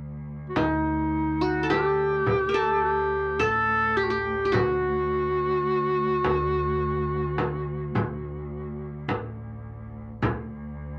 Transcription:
0, 0, Header, 1, 6, 480
1, 0, Start_track
1, 0, Tempo, 1136364
1, 1918, Time_signature, 10, 3, 24, 8
1, 4642, End_track
2, 0, Start_track
2, 0, Title_t, "Clarinet"
2, 0, Program_c, 0, 71
2, 207, Note_on_c, 0, 66, 55
2, 242, Note_on_c, 0, 63, 78
2, 249, Note_off_c, 0, 66, 0
2, 717, Note_on_c, 0, 67, 93
2, 723, Note_off_c, 0, 63, 0
2, 1197, Note_off_c, 0, 67, 0
2, 1199, Note_on_c, 0, 67, 84
2, 1440, Note_on_c, 0, 69, 100
2, 1446, Note_off_c, 0, 67, 0
2, 1677, Note_on_c, 0, 67, 80
2, 1683, Note_off_c, 0, 69, 0
2, 1706, Note_on_c, 0, 66, 70
2, 1712, Note_off_c, 0, 67, 0
2, 1739, Note_on_c, 0, 67, 96
2, 1746, Note_off_c, 0, 66, 0
2, 1916, Note_on_c, 0, 66, 88
2, 1922, Note_off_c, 0, 67, 0
2, 3836, Note_off_c, 0, 66, 0
2, 4642, End_track
3, 0, Start_track
3, 0, Title_t, "Qanun"
3, 0, Program_c, 1, 107
3, 236, Note_on_c, 1, 63, 60
3, 596, Note_on_c, 1, 66, 69
3, 688, Note_on_c, 1, 69, 57
3, 718, Note_on_c, 1, 67, 78
3, 743, Note_off_c, 1, 66, 0
3, 840, Note_off_c, 1, 63, 0
3, 1051, Note_on_c, 1, 70, 60
3, 1072, Note_off_c, 1, 69, 0
3, 1074, Note_on_c, 1, 69, 89
3, 1099, Note_off_c, 1, 70, 0
3, 1248, Note_off_c, 1, 67, 0
3, 1432, Note_off_c, 1, 69, 0
3, 1434, Note_on_c, 1, 69, 83
3, 1676, Note_on_c, 1, 67, 67
3, 1731, Note_off_c, 1, 67, 0
3, 1733, Note_on_c, 1, 67, 60
3, 1879, Note_off_c, 1, 67, 0
3, 1880, Note_on_c, 1, 67, 56
3, 1909, Note_on_c, 1, 66, 70
3, 1928, Note_off_c, 1, 69, 0
3, 1934, Note_off_c, 1, 67, 0
3, 3816, Note_off_c, 1, 66, 0
3, 4642, End_track
4, 0, Start_track
4, 0, Title_t, "Cello section"
4, 0, Program_c, 2, 48
4, 0, Note_on_c, 2, 38, 63
4, 4316, Note_off_c, 2, 38, 0
4, 4321, Note_on_c, 2, 38, 66
4, 4642, Note_off_c, 2, 38, 0
4, 4642, End_track
5, 0, Start_track
5, 0, Title_t, "Upright bass"
5, 0, Program_c, 3, 32
5, 0, Note_on_c, 3, 38, 77
5, 221, Note_off_c, 3, 38, 0
5, 237, Note_on_c, 3, 38, 94
5, 941, Note_off_c, 3, 38, 0
5, 956, Note_on_c, 3, 38, 83
5, 1420, Note_off_c, 3, 38, 0
5, 1436, Note_on_c, 3, 33, 90
5, 1900, Note_off_c, 3, 33, 0
5, 1916, Note_on_c, 3, 38, 83
5, 2620, Note_off_c, 3, 38, 0
5, 2636, Note_on_c, 3, 38, 88
5, 3340, Note_off_c, 3, 38, 0
5, 3357, Note_on_c, 3, 38, 75
5, 3820, Note_off_c, 3, 38, 0
5, 3837, Note_on_c, 3, 33, 83
5, 4300, Note_off_c, 3, 33, 0
5, 4318, Note_on_c, 3, 38, 81
5, 4642, Note_off_c, 3, 38, 0
5, 4642, End_track
6, 0, Start_track
6, 0, Title_t, "Frame drum"
6, 237, Note_on_c, 9, 64, 74
6, 279, Note_off_c, 9, 64, 0
6, 718, Note_on_c, 9, 64, 66
6, 760, Note_off_c, 9, 64, 0
6, 957, Note_on_c, 9, 64, 74
6, 999, Note_off_c, 9, 64, 0
6, 1435, Note_on_c, 9, 64, 54
6, 1478, Note_off_c, 9, 64, 0
6, 1918, Note_on_c, 9, 64, 83
6, 1960, Note_off_c, 9, 64, 0
6, 2638, Note_on_c, 9, 64, 67
6, 2680, Note_off_c, 9, 64, 0
6, 3118, Note_on_c, 9, 64, 67
6, 3160, Note_off_c, 9, 64, 0
6, 3359, Note_on_c, 9, 64, 80
6, 3402, Note_off_c, 9, 64, 0
6, 3839, Note_on_c, 9, 64, 64
6, 3881, Note_off_c, 9, 64, 0
6, 4320, Note_on_c, 9, 64, 85
6, 4362, Note_off_c, 9, 64, 0
6, 4642, End_track
0, 0, End_of_file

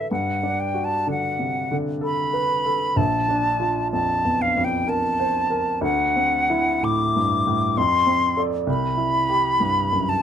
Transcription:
0, 0, Header, 1, 3, 480
1, 0, Start_track
1, 0, Tempo, 967742
1, 49, Time_signature, 3, 2, 24, 8
1, 1008, Tempo, 947867
1, 2928, Tempo, 1020408
1, 3408, Tempo, 924499
1, 5161, End_track
2, 0, Start_track
2, 0, Title_t, "Flute"
2, 0, Program_c, 0, 73
2, 0, Note_on_c, 0, 76, 62
2, 50, Note_off_c, 0, 76, 0
2, 59, Note_on_c, 0, 78, 55
2, 297, Note_on_c, 0, 79, 56
2, 305, Note_off_c, 0, 78, 0
2, 419, Note_on_c, 0, 81, 57
2, 427, Note_off_c, 0, 79, 0
2, 536, Note_off_c, 0, 81, 0
2, 550, Note_on_c, 0, 78, 60
2, 877, Note_off_c, 0, 78, 0
2, 1013, Note_on_c, 0, 83, 71
2, 1484, Note_on_c, 0, 81, 76
2, 1491, Note_off_c, 0, 83, 0
2, 1961, Note_off_c, 0, 81, 0
2, 1964, Note_on_c, 0, 81, 62
2, 2216, Note_on_c, 0, 77, 70
2, 2223, Note_off_c, 0, 81, 0
2, 2331, Note_on_c, 0, 79, 65
2, 2339, Note_off_c, 0, 77, 0
2, 2456, Note_on_c, 0, 81, 74
2, 2463, Note_off_c, 0, 79, 0
2, 2930, Note_off_c, 0, 81, 0
2, 2932, Note_on_c, 0, 78, 75
2, 3407, Note_on_c, 0, 86, 72
2, 3415, Note_off_c, 0, 78, 0
2, 3892, Note_on_c, 0, 84, 76
2, 3899, Note_off_c, 0, 86, 0
2, 4226, Note_off_c, 0, 84, 0
2, 4358, Note_on_c, 0, 83, 76
2, 5094, Note_on_c, 0, 81, 70
2, 5101, Note_off_c, 0, 83, 0
2, 5161, Note_off_c, 0, 81, 0
2, 5161, End_track
3, 0, Start_track
3, 0, Title_t, "Grand piano"
3, 0, Program_c, 1, 0
3, 0, Control_c, 1, 64, 127
3, 0, Note_on_c, 1, 50, 31
3, 0, Note_on_c, 1, 52, 34
3, 0, Note_on_c, 1, 69, 33
3, 0, Note_on_c, 1, 71, 32
3, 53, Note_off_c, 1, 69, 0
3, 55, Note_on_c, 1, 43, 45
3, 57, Control_c, 1, 64, 0
3, 58, Note_off_c, 1, 52, 0
3, 59, Note_off_c, 1, 50, 0
3, 59, Note_off_c, 1, 71, 0
3, 139, Control_c, 1, 64, 127
3, 215, Note_on_c, 1, 62, 37
3, 368, Note_on_c, 1, 66, 37
3, 470, Note_off_c, 1, 62, 0
3, 531, Note_on_c, 1, 50, 36
3, 627, Note_off_c, 1, 66, 0
3, 689, Note_on_c, 1, 48, 30
3, 788, Note_off_c, 1, 50, 0
3, 849, Note_off_c, 1, 48, 0
3, 849, Note_on_c, 1, 50, 41
3, 998, Note_on_c, 1, 69, 42
3, 1102, Note_off_c, 1, 50, 0
3, 1160, Note_on_c, 1, 71, 38
3, 1258, Note_off_c, 1, 69, 0
3, 1323, Note_off_c, 1, 71, 0
3, 1323, Note_on_c, 1, 69, 37
3, 1471, Note_off_c, 1, 43, 0
3, 1480, Note_on_c, 1, 34, 56
3, 1486, Note_off_c, 1, 69, 0
3, 1496, Control_c, 1, 64, 0
3, 1580, Control_c, 1, 64, 127
3, 1642, Note_on_c, 1, 62, 37
3, 1799, Note_on_c, 1, 65, 38
3, 1901, Note_off_c, 1, 62, 0
3, 1968, Note_on_c, 1, 41, 42
3, 2059, Note_off_c, 1, 65, 0
3, 2130, Note_on_c, 1, 40, 33
3, 2225, Note_off_c, 1, 41, 0
3, 2290, Note_off_c, 1, 40, 0
3, 2291, Note_on_c, 1, 41, 43
3, 2447, Note_on_c, 1, 70, 46
3, 2546, Note_off_c, 1, 41, 0
3, 2611, Note_on_c, 1, 72, 41
3, 2702, Note_off_c, 1, 70, 0
3, 2764, Note_on_c, 1, 70, 45
3, 2768, Note_off_c, 1, 72, 0
3, 2903, Note_off_c, 1, 34, 0
3, 2922, Note_on_c, 1, 38, 54
3, 2926, Note_off_c, 1, 70, 0
3, 2936, Control_c, 1, 64, 0
3, 3022, Control_c, 1, 64, 127
3, 3086, Note_on_c, 1, 60, 41
3, 3245, Note_on_c, 1, 64, 42
3, 3346, Note_off_c, 1, 60, 0
3, 3400, Note_on_c, 1, 45, 42
3, 3506, Note_off_c, 1, 64, 0
3, 3573, Note_on_c, 1, 43, 34
3, 3666, Note_off_c, 1, 45, 0
3, 3732, Note_on_c, 1, 45, 43
3, 3733, Note_off_c, 1, 43, 0
3, 3866, Note_off_c, 1, 38, 0
3, 3889, Note_off_c, 1, 45, 0
3, 3889, Note_on_c, 1, 41, 57
3, 3898, Control_c, 1, 64, 0
3, 3978, Control_c, 1, 64, 127
3, 4042, Note_on_c, 1, 60, 43
3, 4199, Note_on_c, 1, 69, 35
3, 4203, Note_on_c, 1, 74, 42
3, 4294, Note_off_c, 1, 60, 0
3, 4342, Note_off_c, 1, 69, 0
3, 4344, Note_off_c, 1, 41, 0
3, 4344, Note_off_c, 1, 74, 0
3, 4355, Note_on_c, 1, 36, 53
3, 4368, Control_c, 1, 64, 0
3, 4436, Control_c, 1, 64, 127
3, 4513, Note_on_c, 1, 64, 41
3, 4678, Note_on_c, 1, 67, 38
3, 4774, Note_off_c, 1, 64, 0
3, 4840, Note_on_c, 1, 43, 44
3, 4939, Note_off_c, 1, 67, 0
3, 5005, Note_on_c, 1, 42, 35
3, 5101, Note_off_c, 1, 43, 0
3, 5161, Note_off_c, 1, 36, 0
3, 5161, Note_off_c, 1, 42, 0
3, 5161, End_track
0, 0, End_of_file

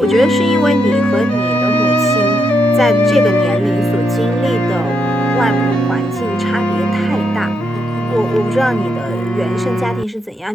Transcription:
0, 0, Header, 1, 5, 480
1, 0, Start_track
1, 0, Tempo, 784314
1, 73, Time_signature, 6, 3, 24, 8
1, 2472, Tempo, 839161
1, 3432, Tempo, 918836
1, 3912, Tempo, 990099
1, 5559, End_track
2, 0, Start_track
2, 0, Title_t, "Cello"
2, 0, Program_c, 0, 42
2, 0, Note_on_c, 0, 67, 68
2, 69, Note_on_c, 0, 71, 84
2, 78, Note_off_c, 0, 67, 0
2, 560, Note_on_c, 0, 73, 76
2, 569, Note_off_c, 0, 71, 0
2, 805, Note_off_c, 0, 73, 0
2, 811, Note_on_c, 0, 75, 94
2, 1526, Note_on_c, 0, 74, 83
2, 1535, Note_off_c, 0, 75, 0
2, 2216, Note_off_c, 0, 74, 0
2, 2219, Note_on_c, 0, 62, 75
2, 2707, Note_on_c, 0, 65, 73
2, 2715, Note_off_c, 0, 62, 0
2, 2937, Note_off_c, 0, 65, 0
2, 2940, Note_on_c, 0, 68, 79
2, 3431, Note_on_c, 0, 66, 62
2, 3439, Note_off_c, 0, 68, 0
2, 3668, Note_on_c, 0, 65, 70
2, 3676, Note_off_c, 0, 66, 0
2, 4142, Note_off_c, 0, 65, 0
2, 4145, Note_on_c, 0, 63, 58
2, 4382, Note_on_c, 0, 65, 63
2, 4390, Note_off_c, 0, 63, 0
2, 5559, Note_off_c, 0, 65, 0
2, 5559, End_track
3, 0, Start_track
3, 0, Title_t, "Cello"
3, 0, Program_c, 1, 42
3, 0, Note_on_c, 1, 61, 48
3, 802, Note_off_c, 1, 61, 0
3, 806, Note_on_c, 1, 59, 57
3, 1054, Note_on_c, 1, 63, 53
3, 1064, Note_off_c, 1, 59, 0
3, 1289, Note_off_c, 1, 63, 0
3, 1292, Note_on_c, 1, 61, 61
3, 1528, Note_on_c, 1, 62, 58
3, 1537, Note_off_c, 1, 61, 0
3, 2224, Note_off_c, 1, 62, 0
3, 2227, Note_on_c, 1, 62, 52
3, 2947, Note_on_c, 1, 61, 54
3, 2956, Note_off_c, 1, 62, 0
3, 3669, Note_off_c, 1, 61, 0
3, 3671, Note_on_c, 1, 59, 48
3, 4378, Note_off_c, 1, 59, 0
3, 4391, Note_on_c, 1, 58, 43
3, 5088, Note_off_c, 1, 58, 0
3, 5093, Note_on_c, 1, 58, 42
3, 5559, Note_off_c, 1, 58, 0
3, 5559, End_track
4, 0, Start_track
4, 0, Title_t, "Cello"
4, 0, Program_c, 2, 42
4, 0, Note_on_c, 2, 59, 55
4, 1502, Note_off_c, 2, 59, 0
4, 1528, Note_on_c, 2, 58, 55
4, 1757, Note_off_c, 2, 58, 0
4, 1765, Note_on_c, 2, 56, 57
4, 1996, Note_on_c, 2, 54, 60
4, 2005, Note_off_c, 2, 56, 0
4, 2224, Note_off_c, 2, 54, 0
4, 2227, Note_on_c, 2, 53, 61
4, 3647, Note_off_c, 2, 53, 0
4, 3665, Note_on_c, 2, 53, 58
4, 4375, Note_off_c, 2, 53, 0
4, 4390, Note_on_c, 2, 51, 45
4, 5087, Note_off_c, 2, 51, 0
4, 5101, Note_on_c, 2, 54, 71
4, 5559, Note_off_c, 2, 54, 0
4, 5559, End_track
5, 0, Start_track
5, 0, Title_t, "Cello"
5, 0, Program_c, 3, 42
5, 0, Note_on_c, 3, 40, 47
5, 67, Note_off_c, 3, 40, 0
5, 71, Note_on_c, 3, 44, 57
5, 811, Note_on_c, 3, 47, 49
5, 820, Note_off_c, 3, 44, 0
5, 1526, Note_off_c, 3, 47, 0
5, 1529, Note_on_c, 3, 46, 58
5, 2945, Note_on_c, 3, 47, 58
5, 2953, Note_off_c, 3, 46, 0
5, 3673, Note_on_c, 3, 44, 52
5, 3681, Note_off_c, 3, 47, 0
5, 4389, Note_off_c, 3, 44, 0
5, 4391, Note_on_c, 3, 46, 46
5, 5088, Note_off_c, 3, 46, 0
5, 5094, Note_on_c, 3, 46, 45
5, 5559, Note_off_c, 3, 46, 0
5, 5559, End_track
0, 0, End_of_file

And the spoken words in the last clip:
我觉得是因为你和你的母亲在这个年龄所经历的。外部环境差别太大，有可能。我我不知道你的原生家庭是怎样。